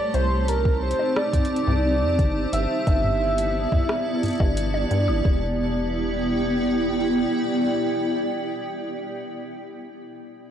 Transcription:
Already playing: C4 G4 D5 A5
0.05 D#4
0.14 C2 C5, closed hi-hat
0.48 A#4, closed hi-hat
0.65 kick
0.83 C5
0.91 closed hi-hat
0.98 C5, high bongo
1.16 D5, cross-stick
1.33 kick, closed hi-hat, mid tom
1.45 closed hi-hat
1.56 closed hi-hat
1.67 C2, mid tom
2.02 F2
2.19 G1, kick, closed hi-hat, mid tom
2.53 G1 B3 E5, closed hi-hat
2.57 E4
2.81 D5
2.87 G1, kick, closed hi-hat, high bongo
3.04 mid tom
3.38 closed hi-hat
3.72 kick, mid tom, high bongo
3.89 cross-stick
4.23 closed hi-hat, mid tom
4.26 closed hi-hat
4.28 closed hi-hat
4.31 closed hi-hat
4.33 closed hi-hat
4.35 closed hi-hat
4.40 G1, kick, high bongo
4.57 closed hi-hat
4.74 high bongo
4.91 G2, closed hi-hat
5.08 G1, high bongo
5.25 E1 B3, kick
5.36 E4
5.46 G4
5.56 D5
5.66 G5

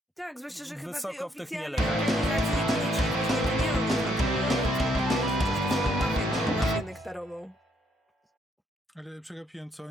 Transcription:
1.78 A1 A2 E3 A3 C4 E4 C5, kick, crash
1.94 A1 A2 E3 A3
2.02 D4 D5
2.08 A1 A2 E3 A3, snare, crash
2.23 A1 A2 E3 A3 E4 E5, kick
2.38 A1 A2 E3 A3, kick, crash
2.53 A1 A2 E3 A3, kick
2.67 A1 A2 E3 A3, snare, crash
2.81 A1 A2 E3 A3 D5
2.98 A1 A2 E3 A3 B3 C4 E4 B4, kick, crash
3.13 A1 A2 E3 A3 C4 C5
3.28 A1 A2 E3 A3, snare, crash
3.44 A1 A2 E3 A3, kick
3.59 A1 A2 E3 A3, kick, crash
3.74 A1 A2 E3 A3, kick
3.89 A1 A2 E3 A3, snare, crash
4.04 A1 A2 E3 A3
4.19 C2 C3 G3 C4 E4 C5, kick, crash
4.36 C2 C3 G3 C4
4.41 D4 D5
4.50 C2 C3 G3 C4, snare, crash
4.63 C2 C3 G3 C4 E4 E5, kick
4.79 C2 C3 G3 C4, kick, crash
4.95 C2 C3 G3 C4, kick
4.99 G5
5.04 G4 A5
5.10 C2 C3 G3 C4 A4, snare, crash
5.23 C2 C4 B4 B5
5.27 C3 G3
5.40 G1 G2 D3 G3 B3 D4, kick, crash
5.55 G1 G2 D3 G3
5.70 G1 G2 D3 G3, snare, crash
5.86 G1 G2 D3 G3, kick
6.01 A1 A2 E3 A3 C4 E4, kick, crash
6.16 A1 A2 E3 A3, kick
6.31 A1 A2 E3 A3, snare
6.46 A1 A2 E3 A3, floor tom
6.61 A1 A2 E3 A3 C#4 E4 E5, kick, crash

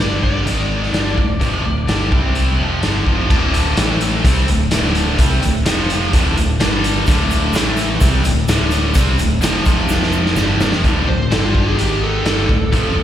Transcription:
0.00 G1 G2 D3 G3 D5, snare
0.23 D5, kick
0.45 G#1 G#2 D#3 G#3, closed hi-hat
0.83 snare
0.92 G1 G2 D3 G3, snare, closed hi-hat
1.17 D1 D2 A2, kick
1.40 F1 F2 C3 F3, kick, closed hi-hat
1.64 D1 D2 A2
1.87 G1 G2 D3 G3, snare, closed hi-hat
2.11 C2 C3 G3 C4, kick
2.35 closed hi-hat
2.59 F1 F2 C3 F3
2.82 G1 G2 D3 G3, snare, closed hi-hat
3.06 F1 F2 C3 F3, kick
3.30 D1 D2 A2 D3, kick, crash
3.54 closed hi-hat
3.77 A1 A2 E3 A3, snare, closed hi-hat
4.01 closed hi-hat
4.24 C2 C3 G3 C4, kick, closed hi-hat
4.48 D1 D2 A2, closed hi-hat
4.71 D1 D2 A2 D3, snare, closed hi-hat
4.84 snare
4.95 closed hi-hat
5.18 C2 C3 G3 C4, kick, closed hi-hat
5.42 D1 D2 A2, closed hi-hat
5.66 F1 F2 C3 F3, snare, closed hi-hat
5.90 closed hi-hat
6.13 D1 D2 A2 D3, kick, closed hi-hat
6.36 D1 D2 A2, closed hi-hat
6.60 G1 G2 D3 G3, snare, closed hi-hat
6.84 closed hi-hat
7.06 D1 D2 A2 D3, kick, closed hi-hat, shaker
7.31 closed hi-hat, shaker
7.53 A1 A2 E3 A3, snare, closed hi-hat, shaker
7.77 closed hi-hat, shaker
8.01 C2 C3 G3 C4, kick, closed hi-hat, shaker
8.24 D1 D2 A2, closed hi-hat, shaker
8.48 D1 D2 A2 D3, snare, closed hi-hat, shaker
8.71 closed hi-hat, shaker
8.94 C2 C3 G3 C4, kick, closed hi-hat, shaker
9.18 D1 D2 A2, closed hi-hat, shaker
9.41 F1 F2 C3 F3, snare, closed hi-hat, shaker
9.65 F1 F2 C3 F3, kick, snare, closed hi-hat, shaker
9.89 snare, shaker
10.03 snare
10.12 shaker
10.26 snare
10.35 G1 G2 D3 G3, snare, shaker
10.59 F1 F2 C3 F3, snare, shaker
10.72 snare
10.84 D1 D2 A2 D3 F#3 A3 D4 A4, kick, closed hi-hat
11.07 D1 D2 A2 C5
11.30 G1 G2 D3 G3 D4 G4 A4, snare, closed hi-hat
11.44 F4
11.55 kick
11.68 G#4
11.77 G#1 G#2 D#3 G#3 D#4 G4 G#4, closed hi-hat
12.03 A4
12.23 G1 G2 D3 F#3 G3 A3 D4 A4, snare, closed hi-hat
12.49 D1 D2 A2, kick
12.72 F1 F2 C3 F3, kick, closed hi-hat
12.95 D1 D2 A2

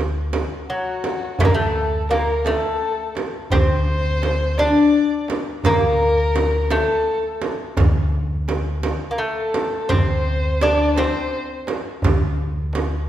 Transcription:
Already playing: D2
0.33 tombak tek, frame drum
0.69 F#3 F#4
1.04 tombak tek, frame drum
1.22 tombak ka
1.39 D2 A3 A4, tombak dum, frame drum
1.45 A#3
1.54 A3 A4
2.09 A#3 A#4, tombak tek, frame drum
2.45 A3 A4, tombak tek, frame drum
3.15 tombak tek, frame drum
3.34 tombak ka
3.50 D2 C4 C5, tombak dum, frame drum
4.22 tombak tek, frame drum
4.58 D4 D5, tombak tek, frame drum
5.28 tombak tek, frame drum
5.46 tombak ka
5.64 D2 A#3 A#4, tombak dum, frame drum
5.99 tombak ka
6.35 tombak tek, frame drum
6.71 A3 A4, tombak tek, frame drum
7.06 tombak ka
7.42 tombak tek, frame drum
7.60 tombak ka
7.77 D2, tombak dum, frame drum
8.48 tombak tek, frame drum
8.83 tombak tek, frame drum
9.11 A#3
9.18 A3 A4
9.54 tombak tek, frame drum
9.72 tombak ka
9.89 D2 C4 C5, tombak dum, frame drum
10.61 D4 D5, tombak tek, frame drum
10.96 C4 C5, tombak tek, frame drum
11.67 tombak tek, frame drum
11.84 tombak ka
12.02 D2, tombak dum, frame drum
12.73 tombak tek, frame drum

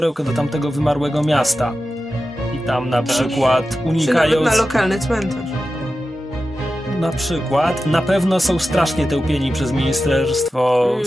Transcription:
0.25 A#1 A#2 A#3 A#4 C#5
0.53 A#1 A#2 C#5 F5
0.79 A#1 A#2 C4 C#5 F5 A#5
1.05 A#1 A#2 C#5 F5
1.20 C#4
1.32 A#1 A#2 A#3 A#4 C#5
1.57 A#1 A#2 C#5 F5
1.84 F5
2.11 A#1 A#2 C#5 D#5 F5
2.36 A#1 A#2 F4 C#5
2.41 A#4 C#5
2.63 A#1 A#2 C5 C#5 F5
2.91 A#1 A#2 C#4 C#5 F5 A#5
3.17 A#1 A#2 C#5 F5
3.33 D#4
3.43 A#1 A#2 F4 A#4 C#5 D#5
3.70 A#1 A#2 C#5 F5
3.95 C5
4.22 A#1 A#2 C#5 F5
4.49 C2 C3 C4 G#4 C5 D#5
4.74 C2 C3 C5 D#5 F5
5.02 C2 C3 C5 D#5 G#5
5.28 C2 C3 C5 D#5
5.53 C2 C3 D#4 G#4 C5 D#5
5.79 C2 C3 C5 D#5
6.05 A#4
6.31 C2 C3 G#4 C5 D#5
6.58 C2 C3 G#4 C5 D#5
6.84 C2 C3 C5 D#5
7.11 C2 C3 F4 C5 D#5 G#5
7.37 C2 C3 D#4 C5 D#5
7.51 F4
7.64 C2 C3 F4 G#4 C5 D#5
7.91 C2 C3 C5 D#5
8.16 D#4
8.43 C2 C3 A#3 C5 D#5
8.57 C4
8.69 D#2 D#3 D#4 F#4 A#4 D#5
8.96 D#2 D#3 A#4 D#5
9.23 D#2 D#3 A#4 C5 D#5 F#5
9.50 D#2 D#3 A#4 D#5
9.75 D#2 D#3 F#4 A#4 D#5
10.02 D#2 D#3 A#4 D#5
10.30 G#4

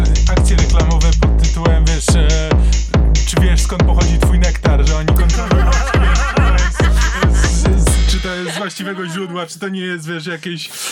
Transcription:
0.05 closed hi-hat
0.15 A1, open hi-hat
0.27 A1, closed hi-hat
0.37 kick, closed hi-hat
0.48 closed hi-hat
0.58 A1, kick, open hi-hat
0.70 A1, closed hi-hat
0.80 kick, closed hi-hat
0.91 closed hi-hat
1.01 A1, open hi-hat
1.12 A1, closed hi-hat
1.23 kick
1.44 open hi-hat
1.65 kick
1.87 open hi-hat
2.08 kick
2.30 open hi-hat
2.51 kick
2.72 open hi-hat
2.94 kick
3.15 open hi-hat
3.37 kick
3.58 open hi-hat
3.80 kick
4.01 kick, open hi-hat
4.22 kick
4.44 open hi-hat
4.65 kick
4.87 open hi-hat
5.08 kick
5.30 open hi-hat
5.51 kick
5.72 open hi-hat
5.94 kick
6.15 open hi-hat
6.37 kick
6.58 open hi-hat
6.80 kick
7.01 open hi-hat
7.23 kick
7.44 kick, open hi-hat
7.65 kick
7.87 kick, crash

